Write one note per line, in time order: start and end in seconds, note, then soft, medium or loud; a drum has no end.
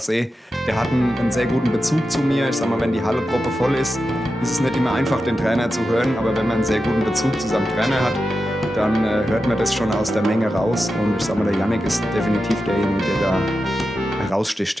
0.52 0.97 F1 medium
0.52 0.70 C5 medium
0.52 high conga soft
0.52 high timbale medium
0.68 0.95 E3 medium
0.68 0.95 E4 medium
0.68 1.03 A4 loud
0.68 high conga soft
0.85 high conga medium
0.85 high timbale medium
0.85 low timbale soft
1.00 1.46 C2 medium
1.00 1.14 A3 medium
1.00 1.35 G4 medium
1.00 1.15 A4 medium
1.17 1.31 C4 medium
1.17 1.31 C5 medium
1.17 high conga soft
1.17 high timbale medium
1.33 1.60 F3 medium
1.33 1.66 F4 medium
1.33 1.60 E5 medium
1.33 high conga soft
1.49 2.25 A#1 medium
1.49 high conga medium
1.49 high timbale medium
1.49 low timbale medium
1.66 1.79 A3 medium
1.66 2.92 F4 medium
1.66 1.79 A4 medium
1.66 high conga medium
1.66 high timbale medium
1.82 2.09 D3 medium
1.82 2.09 D4 medium
1.82 high conga soft
1.98 high conga soft
1.98 high timbale medium
2.14 2.41 A3 medium
2.14 2.41 A4 medium
2.14 high conga medium
2.14 high timbale medium
2.14 low timbale soft
2.30 2.60 A#2 medium
2.30 high conga soft
2.46 2.60 D3 medium
2.46 2.60 D4 medium
2.46 high conga soft
2.46 high timbale medium
2.63 2.78 G2 medium
2.63 2.89 A3 medium
2.63 2.89 A4 medium
2.63 high conga soft
2.63 high timbale medium
2.79 3.55 F2 medium
2.79 high conga medium
2.79 high timbale medium
2.79 low timbale medium
2.96 3.22 A3 medium
2.96 3.23 A4 medium
3.12 3.27 C5 medium
3.12 high conga soft
3.12 high timbale medium
3.28 3.55 E3 medium
3.28 3.55 E4 medium
3.28 3.59 A4 medium
3.28 high conga soft
3.44 high conga medium
3.44 high timbale medium
3.44 low timbale medium
3.60 4.06 C2 medium
3.60 3.74 A3 medium
3.60 3.92 G4 medium
3.60 3.74 A4 medium
3.77 3.90 C4 medium
3.77 3.90 C5 medium
3.77 high conga soft
3.77 high timbale medium
3.93 4.20 E3 medium
3.93 4.20 E4 medium
3.93 4.24 A4 medium
3.93 high conga soft
4.09 4.84 A#1 medium
4.09 high conga medium
4.09 high timbale medium
4.09 low timbale medium
4.25 4.39 A3 medium
4.25 4.39 A4 medium
4.25 5.52 A#4 medium
4.25 high conga medium
4.25 high timbale medium
4.41 4.68 D3 medium
4.41 4.68 D4 medium
4.41 high conga soft
4.58 high conga soft
4.58 high timbale medium
4.74 5.01 A#3 medium
4.74 5.01 A#4 medium
4.74 high conga medium
4.74 high timbale medium
4.74 low timbale medium
4.90 5.35 F2 medium
4.90 high conga soft
4.90 high timbale medium
5.06 5.20 D3 medium
5.06 5.20 D4 medium
5.06 high conga soft
5.06 high timbale medium
5.22 5.49 A#3 medium
5.22 5.49 A#4 medium
5.22 high conga soft
5.22 low timbale medium
5.38 6.14 F2 medium
5.38 high conga medium
5.38 low timbale medium
5.55 5.68 A3 medium
5.55 5.69 A4 medium
5.55 high conga medium
5.55 low timbale medium
5.71 6.01 F4 medium
5.71 high bongo medium
5.71 high conga soft
5.71 high timbale medium
5.87 6.14 A3 medium
5.87 6.14 A4 medium
5.87 6.14 C5 medium
5.87 high bongo soft
5.87 high conga soft
6.04 6.19 E4 medium
6.04 high bongo medium
6.04 high conga medium
6.04 high timbale medium
6.04 low timbale soft
6.19 6.65 C2 medium
6.19 6.47 A3 medium
6.19 6.70 F4 medium
6.19 6.47 A4 medium
6.19 6.47 C5 medium
6.36 high bongo medium
6.36 high conga soft
6.36 high timbale medium
6.52 6.79 A3 medium
6.52 6.79 A4 medium
6.52 6.79 C5 medium
6.52 high bongo soft
6.52 high conga soft
6.68 7.44 D2 medium
6.68 7.03 G4 medium
6.68 high bongo soft
6.68 low bongo medium
6.68 high conga medium
6.68 high timbale medium
6.68 low timbale medium
6.84 6.98 A3 medium
6.84 6.98 A4 medium
6.84 6.98 C5 medium
6.84 high bongo soft
6.84 high conga medium
6.84 high timbale medium
7.01 7.14 F#3 medium
7.01 7.14 F#4 medium
7.01 7.33 F#4 medium
7.01 7.15 F#5 medium
7.01 high bongo medium
7.01 high conga soft
7.17 7.44 A3 medium
7.17 7.44 A4 medium
7.17 7.44 C5 medium
7.17 high bongo soft
7.17 high conga soft
7.17 high timbale medium
7.33 7.41 F#4 medium
7.33 high bongo medium
7.33 high conga medium
7.33 high timbale medium
7.33 low timbale medium
7.49 7.94 A1 medium
7.49 7.63 F#3 medium
7.49 7.63 F#4 medium
7.49 7.80 A4 medium
7.49 7.63 F#5 medium
7.49 high conga soft
7.66 7.79 A3 medium
7.66 7.79 A4 medium
7.66 7.79 C5 medium
7.66 high bongo medium
7.66 high conga soft
7.66 high timbale medium
7.82 8.08 A3 medium
7.82 8.09 A4 medium
7.82 7.91 C5 loud
7.82 8.09 C5 medium
7.82 high bongo soft
7.82 high conga soft
7.82 high timbale medium
7.90 7.98 A#4 medium
7.97 8.73 G1 loud
7.97 8.15 C5 loud
7.97 high bongo soft
7.97 low bongo medium
7.97 high conga medium
7.97 high timbale medium
7.97 low timbale medium
8.14 8.41 G3 medium
8.14 8.41 G4 medium
8.14 8.76 B4 medium
8.14 8.41 G5 medium
8.14 high bongo soft
8.14 high conga medium
8.30 high bongo medium
8.30 high conga soft
8.30 high timbale medium
8.46 8.73 B3 medium
8.46 8.73 B4 medium
8.46 8.73 D5 medium
8.46 high bongo soft
8.46 high conga soft
8.63 high bongo medium
8.63 high conga medium
8.63 high timbale medium
8.63 low timbale medium
8.78 9.24 D2 medium
8.78 9.05 B3 medium
8.78 9.40 G4 medium
8.78 9.06 B4 medium
8.78 9.06 D5 medium
8.95 high bongo medium
8.95 high conga soft
8.95 high timbale medium
9.11 9.37 B3 medium
9.11 9.38 B4 medium
9.11 9.38 D5 medium
9.11 high bongo soft
9.11 high conga soft
9.27 10.02 C2 medium
9.27 high bongo soft
9.27 low bongo medium
9.27 high conga medium
9.27 high timbale medium
9.27 low timbale medium
9.44 9.57 A#3 medium
9.44 10.05 G4 medium
9.44 9.57 A#4 medium
9.44 9.57 C5 medium
9.44 high bongo soft
9.44 high conga medium
9.44 high timbale medium
9.59 9.73 G3 medium
9.59 9.73 G4 medium
9.59 9.73 G5 medium
9.59 high bongo medium
9.59 high conga soft
9.76 10.03 A#3 medium
9.76 10.03 A#4 medium
9.76 10.03 C5 medium
9.76 high bongo soft
9.76 high conga soft
9.76 high timbale medium
9.92 high bongo medium
9.92 high conga medium
9.92 high timbale medium
10.08 10.53 G2 medium
10.08 10.21 G3 medium
10.08 10.22 G4 medium
10.08 10.22 G5 medium
10.08 high conga soft
10.08 high timbale medium
10.24 10.37 A#3 medium
10.24 10.37 A#4 medium
10.24 10.38 C5 medium
10.24 high bongo medium
10.24 high conga soft
10.24 high timbale medium
10.40 10.67 A#3 medium
10.40 10.67 A#4 medium
10.40 10.67 C5 medium
10.40 high bongo soft
10.40 high conga soft
10.40 low timbale medium
10.56 11.32 A#1 medium
10.56 high bongo soft
10.56 low bongo medium
10.56 high conga medium
10.72 10.99 F3 medium
10.72 10.99 F4 medium
10.72 11.00 F5 medium
10.72 high bongo soft
10.72 high conga medium
10.72 low timbale loud
10.89 11.20 F4 medium
10.89 high bongo medium
10.89 high conga soft
10.89 high timbale medium
11.05 11.32 A#3 medium
11.05 11.32 A4 medium
11.05 11.32 A#4 medium
11.05 high bongo soft
11.05 high conga soft
11.21 11.30 E4 medium
11.21 high bongo medium
11.21 high conga medium
11.21 high timbale medium
11.21 low timbale soft
11.37 11.82 F2 medium
11.37 11.64 A#3 medium
11.37 11.84 F4 medium
11.37 11.64 A4 medium
11.37 11.65 A#4 medium
11.53 high bongo medium
11.53 high conga soft
11.53 high timbale medium
11.70 11.97 A#3 medium
11.70 11.97 A4 medium
11.70 11.97 A#4 medium
11.70 high bongo soft
11.70 high conga soft
11.86 12.61 A#1 medium
11.86 12.22 G4 medium
11.86 high bongo soft
11.86 low bongo medium
11.86 high conga medium
11.86 high timbale medium
11.86 low timbale medium
12.02 12.16 A#3 medium
12.02 12.16 A#4 medium
12.02 12.16 D5 medium
12.02 high bongo soft
12.02 high conga medium
12.02 high timbale medium
12.18 12.32 F3 medium
12.18 12.32 F4 medium
12.18 12.52 F4 medium
12.18 12.32 F5 medium
12.18 high bongo medium
12.18 high conga soft
12.34 12.61 A#3 medium
12.34 12.62 A#4 medium
12.34 12.62 D5 medium
12.34 high bongo soft
12.34 high conga soft
12.34 high timbale medium
12.50 12.67 F4 medium
12.50 high bongo medium
12.50 high conga medium
12.50 high timbale medium
12.50 low timbale medium
12.66 13.12 D2 medium
12.66 12.80 F3 medium
12.66 12.80 F4 medium
12.66 12.98 A#4 medium
12.66 12.81 F5 medium
12.66 high conga soft
12.83 12.96 A#3 medium
12.83 12.97 A#4 medium
12.83 12.97 D5 medium
12.83 high bongo medium
12.83 high conga soft
12.83 high timbale medium
12.99 13.26 A#3 medium
12.99 13.26 A#4 medium
12.99 13.30 C5 loud
12.99 13.26 D5 medium
12.99 high bongo soft
12.99 high conga soft
12.99 high timbale loud
13.15 13.90 C2 medium
13.15 high bongo soft
13.15 low bongo medium
13.15 high conga medium
13.15 high timbale medium
13.15 low timbale medium
13.31 13.58 E3 medium
13.31 13.58 E4 medium
13.31 13.62 A#4 medium
13.31 13.58 E5 medium
13.31 high bongo soft
13.31 high conga medium
13.48 high bongo medium
13.48 high conga soft
13.48 high timbale medium
13.64 13.90 G3 medium
13.64 13.90 G4 medium
13.64 13.91 A#4 medium
13.64 13.99 A#4 loud
13.64 high bongo soft
13.64 high conga soft
13.80 high bongo medium
13.80 high conga medium
13.80 high timbale medium
13.80 low timbale medium
13.96 14.30 C2 medium
13.96 14.23 G3 medium
13.96 14.23 A#3 medium
13.96 14.23 G4 medium
13.96 14.28 A4 medium
14.12 high bongo medium
14.12 high conga soft
14.12 high timbale medium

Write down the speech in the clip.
sehe, der hat einen, einen sehr guten Bezug zu mir. Ich sag mal, wenn die Halle proppe voll ist, ist es nicht immer einfach, den Trainer zu hören, aber wenn man einen sehr guten Bezug zu seinem Trainer hat, dann äh, hört man das schon aus der Menge raus. Und ich sag mal, der Yannick ist definitiv derjenige, der da heraussticht.